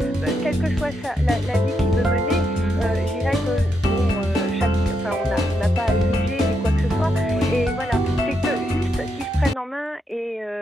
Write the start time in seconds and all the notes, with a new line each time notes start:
Already playing: F#3 B3 C#4 E4 B4 C#5
0.01 kick, hi-hat pedal
0.14 F#1, ride
0.26 F#3 B3 E4 F#4 G4 A4 B4, snare, hi-hat pedal, ride
0.40 muted fretless electric bass stroke, ride
0.52 F#1, hi-hat pedal
0.65 ride
0.77 kick, hi-hat pedal, ride
0.91 ride
1.03 muted fretless electric bass stroke, hi-hat pedal
1.16 D2, ride
1.29 G1, snare, hi-hat pedal, ride
1.42 snare, ride
1.54 G2 E4 A4 C5 E5, hi-hat pedal
1.67 muted fretless electric bass stroke, snare, ride
1.79 F1 G3 C4 F4 A4, kick, hi-hat pedal, ride
1.93 kick, snare, ride
2.05 F1 F4 A4 C5 F5, kick, hi-hat pedal
2.18 ride
2.30 F1 G3 C4 F4 A4, snare, hi-hat pedal, ride
2.44 ride
2.56 F1, hi-hat pedal
2.70 ride
2.81 E4 A4 C5 E5, kick, hi-hat pedal, ride
2.95 ride
3.07 hi-hat pedal
3.20 F1, ride
3.32 G1 D4 D5, snare, hi-hat pedal, ride
3.46 ride
3.58 F1, kick, hi-hat pedal
3.72 ride
3.83 F1 G3 C4 E4 F4 G4 A4, kick, hi-hat pedal, ride
3.97 E1, snare, ride
4.09 G3 C4 E4 A4, kick, hi-hat pedal
4.23 E1, muted clean electric guitar stroke, ride
4.35 G3 C4 E4 F4 A4, snare, hi-hat pedal, ride
4.48 muted fretless electric bass stroke, ride
4.60 E1 G3 C4 E4 F4 A4 C5 F5, hi-hat pedal
4.74 snare, ride
4.86 muted clean electric guitar stroke, kick, hi-hat pedal, ride
4.99 ride
5.11 G4 C5 E5 G5, muted fretless electric bass stroke, muted clean electric guitar stroke, hi-hat pedal
5.24 C2, ride
5.37 F1 G3 C4 E4 A4, snare, hi-hat pedal, ride
5.50 muted clean electric guitar stroke, ride
5.62 F2, muted clean electric guitar stroke, hi-hat pedal
5.76 C4 E4 A4, muted fretless electric bass stroke, snare, ride
5.87 F1 G3 C4 F4 A4 C5 F5, kick, hi-hat pedal, ride
6.01 muted clean electric guitar stroke, kick, ride
6.13 F1 G3 C4 E4 A4, kick, hi-hat pedal
6.27 muted clean electric guitar stroke, ride
6.39 F1 G3 C4 E4 F4 A4 C5 E5, snare, hi-hat pedal, ride
6.52 muted clean electric guitar stroke, ride
6.64 D2 G3 C4 E4 A4, hi-hat pedal
6.78 muted clean electric guitar stroke, ride
6.90 G1 F#3 B3 E4 A4, muted clean electric guitar stroke, kick, hi-hat pedal, ride
7.04 ride
7.16 E5, muted clean electric guitar stroke, hi-hat pedal
7.29 G1, ride
7.41 F#1 F#3 B3 D4 A4, snare, hi-hat pedal, ride
7.55 muted clean electric guitar stroke, ride
7.67 F#5, muted clean electric guitar stroke, kick, hi-hat pedal
7.80 B3 D4 A4, ride
7.92 G1 B3 E4 F#4 G4, kick, hi-hat pedal, ride
8.06 F#1, muted clean electric guitar stroke, snare, ride
8.17 F#3 B3 D4 A4 E5, kick, hi-hat pedal
8.31 F#1, muted clean electric guitar stroke, ride
8.43 F#3 B3 D4 E4 F#4 G4 A4 F#5, snare, hi-hat pedal, ride
8.56 muted clean electric guitar stroke, muted fretless electric bass stroke, ride
8.68 F#1 F#3 B3 D4 A4, hi-hat pedal
8.82 muted clean electric guitar stroke, ride
8.93 muted clean electric guitar stroke, kick, hi-hat pedal, ride
9.07 ride
9.19 G5, muted clean electric guitar stroke, muted fretless electric bass stroke, hi-hat pedal
9.33 D2, ride
9.45 G1 F#3 B3 D4 A4, snare, hi-hat pedal, ride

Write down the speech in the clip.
euh, quelle que soit la, vie qu'il veut mener, mhm. euh, j'irais que, bon, euh, chaque, enfin, on n'a on n'a pas à juger ni quoi que ce soit. Et voilà, c'est que juste qu'ils se prennent en main et,